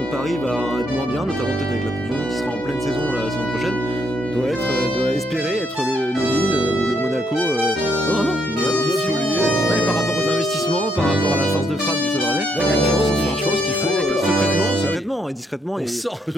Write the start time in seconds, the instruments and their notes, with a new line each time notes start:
Already playing: tuba B1, trombone section B2, trumpet section B4
0.04 french horn section D4
0.44 tuba B1, trombone section B2, trumpet section B4
0.86 tuba D2, trombone section D3, trumpet section D5
1.07 tuba D2, trombone section D3, trumpet section D5
1.26 tuba G1, trombone section G2, french horn section E4, trumpet section G4
1.67 french horn section D4
2.09 tuba B1, trombone section B2, trumpet section B4
2.48 tuba B1, trombone section B2, trumpet section B4
2.90 french horn section E4
3.30 french horn section D4
4.52 tuba C2, trombone section G3 E4, french horn section E4, trumpet section C5
5.35 trumpet section E5
5.75 trumpet section A5
5.95 trumpet section G5
6.15 tuba G1, trombone section G3 E4, french horn section G4, trumpet section E5
6.94 french horn section A4, trumpet section E5
7.35 trumpet section G5
7.56 trumpet section G5
7.75 tuba D#2, trombone section G3 D#4, french horn section G4, trumpet section A#4
8.16 french horn section D#4
8.55 french horn section G4, trumpet section D#5
8.96 trumpet section D#5
9.37 tuba A#1, trombone section G3 D#4, french horn section A#4
9.76 french horn section A4
10.16 french horn section G4
10.56 french horn section F4
10.96 timpani G2, tuba G2, trombone section G3 D4, french horn section E4, trumpet section B4
11.77 french horn section D4, trumpet section D5
12.18 trumpet section G5
12.39 trumpet section F#5
12.58 tuba D2, trombone section G3 D4, french horn section B4, trumpet section D5
12.99 french horn section A4
13.40 french horn section G4, trumpet section D5
13.82 french horn section F#4
14.21 tuba G2, trombone section G3 D4, french horn section E4, trumpet section B4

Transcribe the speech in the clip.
où Paris va être moins bien, notamment peut-être avec la Coupe du Monde qui sera en pleine saison la saison prochaine, doit être, euh, doit espérer être le, le Lille euh, ou le Monaco. euh, Non, vraiment. vraiment. Montpellier. Ouais, par rapport aux investissements, par rapport à la force de frappe du Stade Rennais. Je pense qu'il fort, je pense ça. qu'il faut Ah, euh, secrètement, Ah ouais. Ah oui. secrètement et discrètement On et sort